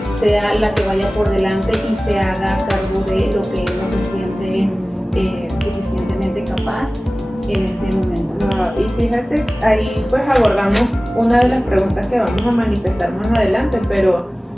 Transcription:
Already playing: analog synth pad D3 B3 G4, soft synth lead B4
0.04 sub bass A1, grand piano G3 B3 D4 B4, open hi-hat, shaker
0.17 closed hi-hat, shaker
0.29 kick, shaker
0.42 closed hi-hat, shaker
0.53 sub bass G1, open hi-hat, shaker
0.66 closed hi-hat, shaker
0.77 kick, snare, clap, shaker
0.90 sub bass G1, closed hi-hat, shaker
1.01 sub bass A1, analog synth pad C3 A3 E4, grand piano A3 C4 E4 C5, open hi-hat, shaker
1.14 sub bass A#1, closed hi-hat, shaker
1.26 sub bass A1, soft synth lead E5, kick, shaker
1.39 closed hi-hat, shaker
1.50 soft synth lead E5, open hi-hat, shaker
1.62 sub bass A1, grand piano A3 C4 E4 A4, closed hi-hat, shaker
1.74 kick, snare, clap, shaker
1.87 closed hi-hat, shaker
1.98 sub bass C2, soft synth lead G5, open hi-hat, shaker
2.11 closed hi-hat, shaker
2.22 soft synth lead A5, kick, shaker
2.35 closed hi-hat, shaker
2.46 sub bass A1, grand piano A3 C4 E4 C5, open hi-hat, shaker
2.60 closed hi-hat, shaker
2.71 soft synth lead D5, kick, snare, clap, shaker
2.84 sub bass A1, closed hi-hat, shaker
2.95 sub bass A1, open hi-hat, shaker
3.08 sub bass G#1, soft synth lead E5, closed hi-hat, shaker
3.19 sub bass G1, analog synth pad C3 G3 F4, grand piano G3 D4 F4 C5, soft synth lead C5, kick, shaker
3.32 closed hi-hat, shaker
3.44 open hi-hat, shaker
3.56 sub bass G1, closed hi-hat, shaker
3.67 kick, snare, clap, shaker
3.80 grand piano G3 D4 F4 A4, closed hi-hat, shaker
3.91 sub bass A1, grand piano G3 D4 F4 C5, open hi-hat, shaker
4.05 closed hi-hat, shaker
5.12 sub bass C2, grand piano G3 C4 E4 A4, kick
5.25 closed hi-hat
5.50 sub bass C2, grand piano G3 C4 E4 G4, closed hi-hat
5.61 sub bass E2, soft synth lead D5, finger snap, kick
5.74 closed hi-hat
5.85 sub bass C2, soft synth lead C5
5.98 grand piano G3 C4 E4 A4, closed hi-hat
6.09 soft synth lead C5, kick
6.22 sub bass C2, closed hi-hat
6.46 sub bass A1, closed hi-hat
6.58 soft synth lead A4, finger snap, kick
6.71 closed hi-hat
6.82 sub bass G#1
6.95 closed hi-hat
7.06 sub bass G1, grand piano G3 B3 D4 B4, soft synth lead B4, kick
7.19 closed hi-hat
7.43 sub bass G1, closed hi-hat
7.55 sub bass A1, soft synth lead D5, finger snap, kick
7.67 closed hi-hat
7.79 sub bass G1, grand piano G3 B3 D4 B4
7.92 closed hi-hat
8.03 kick
8.16 sub bass A1, closed hi-hat
8.40 sub bass G1, grand piano G3 B3 D4 B4, closed hi-hat
8.52 sub bass G1, finger snap, kick
8.65 closed hi-hat
8.76 sub bass A1, grand piano A3 C4 E4 C5
8.89 closed hi-hat
9.00 kick
9.13 closed hi-hat
9.37 sub bass A1, grand piano A3 C4 E4 C5, closed hi-hat
9.48 sub bass A1, soft synth lead D5, finger snap, kick
9.61 closed hi-hat
9.72 sub bass C2, soft synth lead C5
9.85 grand piano A3 C4 E4 C5, closed hi-hat
9.97 soft synth lead C5, kick
10.09 sub bass A1, closed hi-hat
10.34 sub bass A1, closed hi-hat
10.45 soft synth lead E5, finger snap, kick
10.58 closed hi-hat
10.69 sub bass A#1
10.82 closed hi-hat
10.93 sub bass A1, grand piano G3 C4 F4 A4, soft synth lead F5, kick
11.06 closed hi-hat
11.30 sub bass A1, closed hi-hat
11.42 sub bass A1, soft synth lead G4, finger snap, kick
11.54 closed hi-hat
11.66 sub bass C2, grand piano G3 C4 F4 A4
11.79 closed hi-hat
11.90 kick
12.03 sub bass A1, closed hi-hat
12.27 sub bass C2, grand piano G3 C4 F4 A4, closed hi-hat
12.38 sub bass A1, finger snap, kick
12.52 closed hi-hat
12.63 sub bass C#2
12.76 closed hi-hat
12.87 sub bass C2, grand piano G3 C4 E4 A4, kick
13.00 closed hi-hat
13.23 sub bass C2, grand piano G3 C4 E4 A4, closed hi-hat
13.35 sub bass E2, soft synth lead D5, finger snap, kick
13.48 closed hi-hat
13.59 sub bass C2, soft synth lead C5
13.72 grand piano G3 C4 E4 A4, closed hi-hat
13.84 soft synth lead C5, kick
13.96 sub bass C2, closed hi-hat

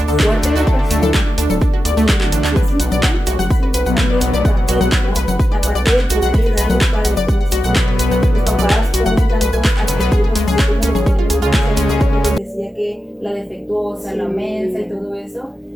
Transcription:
0.08 analog synth bass D2, analog synth pad D3 A3 D4, synth pluck A4, shaker
0.20 synth pluck D4, kick, clap, shaker
0.32 synth pluck F#4
0.43 analog synth bass D2, synth pluck A4, closed hi-hat, shaker
0.55 analog synth bass D2, synth pluck F#4, shaker
0.67 synth pluck A4, kick, shaker
0.79 synth pluck A4
0.91 analog synth bass D2, synth pluck A3, closed hi-hat, shaker
1.02 analog synth bass D2, analog synth pad D3 A3 D4, synth pluck A4, low conga, shaker
1.14 synth pluck D5, kick, clap, shaker
1.26 synth pluck D4
1.38 analog synth bass D2, synth pluck D4, closed hi-hat, shaker
1.50 analog synth bass D1, synth pluck A4, low conga, shaker
1.61 synth pluck D4, kick, shaker
1.74 synth pluck F#4
1.85 analog synth bass D2, synth pluck D5, closed hi-hat, shaker
1.97 analog synth bass D2, synth pluck A3, shaker
2.09 synth pluck F#5, kick, clap, shaker
2.21 analog synth pad D3 A3 D4, synth pluck F#4, clap
2.32 analog synth bass A1, synth pluck D4, closed hi-hat, shaker
2.44 analog synth bass D2, synth pluck D4, clap, shaker
2.56 synth pluck B4, kick, shaker
2.68 synth pluck D5
2.80 analog synth bass B1, synth pluck F#5, closed hi-hat, shaker
2.92 analog synth bass B1, analog synth pad B2 F#3 B3, synth pluck D5, low conga, shaker
3.03 synth pluck F#5, kick, clap, shaker
3.15 synth pluck F#5
3.26 analog synth bass B1, synth pluck F#4, closed hi-hat, shaker
3.39 analog synth bass F#1, synth pluck F#5, low conga, shaker
3.50 synth pluck B5, kick, shaker
3.63 synth pluck B4
3.74 analog synth bass B1, synth pluck B4, closed hi-hat, shaker
3.86 analog synth bass B1, analog synth pad B2 F#3 B3, synth pluck F#5, shaker
3.98 synth pluck B4, kick, clap, shaker
4.10 synth pluck D5
4.21 analog synth bass B1, synth pluck F#5, closed hi-hat, shaker
4.33 analog synth bass B1, synth pluck D5, shaker
4.45 synth pluck F#5, kick, shaker
4.57 synth pluck F#5
4.68 analog synth bass B1, synth pluck F#4, closed hi-hat, shaker
4.81 analog synth bass B1, analog synth pad B2 F#3 B3, synth pluck F#5, low conga, shaker
4.92 synth pluck B5, kick, clap, shaker
5.04 synth pluck B4
5.15 analog synth bass B1, synth pluck B4, closed hi-hat, shaker
5.28 analog synth bass F#1, synth pluck F#5, low conga, shaker
5.39 synth pluck B4, kick, shaker
5.52 synth pluck D5
5.63 analog synth bass B1, synth pluck F#5, closed hi-hat, shaker
5.75 analog synth bass B1, synth pluck D5, shaker
5.87 synth pluck F#5, kick, clap, shaker
5.99 synth pluck F#5, clap
6.10 analog synth bass B1, synth pluck F#4, closed hi-hat, shaker
6.22 analog synth bass B1, synth pluck F#5, shaker
6.34 synth pluck B5, kick, shaker
6.46 synth pluck B4
6.58 analog synth bass B1, synth pluck B4, closed hi-hat, shaker
6.70 analog synth bass B1, analog synth pad B2 F#3 B3, synth pluck F#5, low conga, shaker
6.81 synth pluck B4, kick, clap, shaker
6.93 synth pluck D5
7.05 analog synth bass B1, synth pluck F#5, closed hi-hat, shaker
7.17 analog synth bass F#1, synth pluck D5, low conga, shaker
7.28 synth pluck F#5, kick, shaker
7.41 synth pluck F#5
7.51 analog synth bass B1, synth pluck F#4, closed hi-hat, shaker
7.64 analog synth bass B1, analog synth pad B2 F#3 B3, synth pluck F#5, shaker
7.76 synth pluck B5, kick, clap, shaker
7.88 synth pluck B4
7.99 analog synth bass B1, synth pluck B4, closed hi-hat, shaker
8.11 analog synth bass B1, synth pluck F#5, shaker
8.23 synth pluck B4, kick, shaker
8.35 synth pluck D5
8.46 analog synth bass B1, synth pluck F#5, closed hi-hat, shaker
8.59 analog synth bass B1, analog synth pad B2 F#3 B3, synth pluck D5, low conga, shaker
8.70 synth pluck F#5, kick, clap, shaker
8.82 synth pluck F#5
8.94 analog synth bass B1, synth pluck F#4, closed hi-hat, shaker
9.06 analog synth bass F#1, synth pluck F#5, low conga, shaker
9.17 synth pluck B5, kick, shaker
9.30 synth pluck B4
9.41 analog synth bass B1, synth pluck B4, closed hi-hat, shaker
9.53 analog synth bass B1, synth pluck G#5, shaker
9.64 synth pluck B4, kick, clap, shaker
9.77 analog synth pad B2 F#3 B3, synth pluck F#5, clap
9.88 analog synth bass F#1, synth pluck B4, closed hi-hat, shaker
10.00 analog synth bass B1, synth pluck B4, shaker
10.12 synth pluck G#4, kick, shaker
10.24 synth pluck G#4
10.35 analog synth bass C#2, synth pluck G#3, closed hi-hat, shaker
10.48 analog synth bass C#2, analog synth pad C#3 G#3 C#4, synth pluck G#4, low conga, shaker
10.59 synth pluck C#5, kick, clap, shaker
10.71 synth pluck C#4
10.82 analog synth bass C#2, synth pluck C#4, closed hi-hat, shaker
10.95 analog synth bass G#1, synth pluck G#4, low conga, shaker
11.06 synth pluck C#4, kick, shaker
11.19 synth pluck F4
11.30 analog synth bass C#2, synth pluck G#4, closed hi-hat, shaker
11.42 analog synth bass C#2, analog synth pad C#3 G#3 C#4, synth pluck F4, shaker
11.53 synth pluck G#4, kick, clap, shaker
11.66 synth pluck G#4
11.77 analog synth bass C#2, synth pluck G#3, closed hi-hat, shaker
11.89 analog synth bass C#2, synth pluck G#4, shaker
12.00 synth pluck C#5, kick, shaker
12.13 synth pluck C#4
12.24 analog synth bass C#2, synth pluck C#4, closed hi-hat, shaker

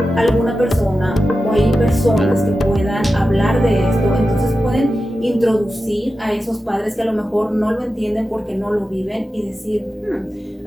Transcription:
Already playing: fingered electric bass F2, analog synth pad C3 F3 A3 E4
0.00 cabasa
0.14 cabasa
0.28 fingered electric bass C2, high bongo
0.59 cabasa
0.71 fingered electric bass G1, analog synth pad D3 G3 B3 F4, kick, high bongo
0.88 cabasa
1.16 fingered electric bass G1, high bongo
1.30 cross-stick, cabasa
1.45 cabasa
1.58 fingered electric bass G1
1.73 high bongo
1.88 kick
2.16 fingered electric bass G2, high bongo
2.32 cross-stick
2.46 cabasa
2.60 fingered electric bass F1, high bongo
2.76 kick
2.91 cabasa
3.04 fingered electric bass A1, analog synth pad C3 A3 B3 G4, snare, floor tom

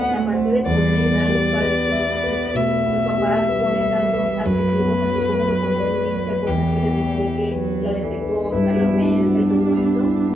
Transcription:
Already playing: grand piano A2 C4 A4 C5 D5 F#5, cello B3, violin F#5
0.02 grand piano F#5
0.17 cello A3
0.34 grand piano C5
0.66 grand piano E2, cello G3, violin D5
0.97 grand piano B3
1.28 grand piano G4
1.60 cello B3, grand piano B4
1.92 grand piano E5
2.08 cello B3
2.23 grand piano B4
2.55 grand piano B2, cello A3, violin E5
2.86 grand piano B3
3.18 grand piano G4
3.49 cello G3, grand piano B4
3.81 grand piano E5
4.13 grand piano B4
4.46 grand piano F#2, cello F#3, violin B4
4.79 grand piano B3
5.12 grand piano A4
5.46 grand piano B4
5.80 grand piano D5
6.14 grand piano B4
6.46 grand piano E2, cello E3, violin G4
6.82 grand piano B3
7.17 grand piano G4
7.51 cello F#3, grand piano B4
7.86 grand piano D5
8.02 cello E3, grand piano A4
8.20 grand piano B4
8.52 grand piano G2 B4, harmonium D4 G4 E5, cello E4
8.78 grand piano B3
9.02 cello D4, grand piano E4
9.26 grand piano B3
9.51 grand piano G4
9.77 grand piano B3
10.03 grand piano E4
10.29 grand piano B3

